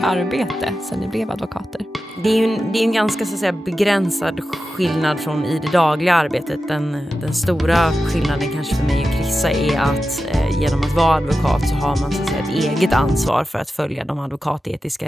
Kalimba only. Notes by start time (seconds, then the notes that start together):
2.59 C#4
2.76 E4
2.91 E4
3.72 E4
3.88 C#4
4.05 E4
4.20 E4
5.02 E4
5.18 D4
5.35 E4
5.50 E4
6.31 E4
6.47 D4
6.63 E4
6.79 E4
7.60 E4
7.76 C#4
7.92 E4
8.07 E4
8.89 E4
9.04 C#4
9.21 E4
9.37 E4
10.18 E4
10.34 D4
10.50 F#4
10.66 F#4
11.47 F#4
11.62 D4
11.79 F#4
11.95 F#4
12.76 E4
12.91 C#4
13.08 E4
13.24 E4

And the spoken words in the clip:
arbete sen ni blev advokater? Det är ju en, det är en ganska så att säga, begränsad skillnad från i det dagliga arbetet. Den, den stora skillnaden kanske för mig och Krissa är att eh, genom att vara advokat så har man så att säga, ett eget ansvar för att följa de advokatetiska